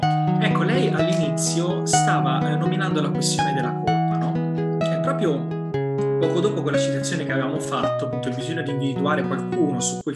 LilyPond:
\new Staff \with { instrumentName = "Nylon-string guitar" } { \time 2/4 \key e \lydian \tempo 4 = 62 << { fis''4 e''4 | \key b \mixolydian fis''4. gis''8 | fis''4 e''8 r8 | gis'8 b'8 cis''4 |
dis''4. fis'8 | } \\ { dis16 fis16 b16 fis'16 e16 gis16 b16 gis'16 | dis16 fis16 b16 fis'16 fis16 b16 fis16 fis'16 | e16 gis16 b16 gis'16 gis16 b16 gis16 gis'16 | cis16 gis16 e'16 gis16 cis'16 gis16 e'16 gis16 |
b,16 b16 fis'16 b'16 fis16 b16 fis'16 b'16 | } >> }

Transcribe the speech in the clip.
Ecco, lei all'inizio stava eh, nominando la questione della colpa, no? E proprio poco dopo quella citazione che avevamo fatto, appunto il bisogno di individuare qualcuno su cui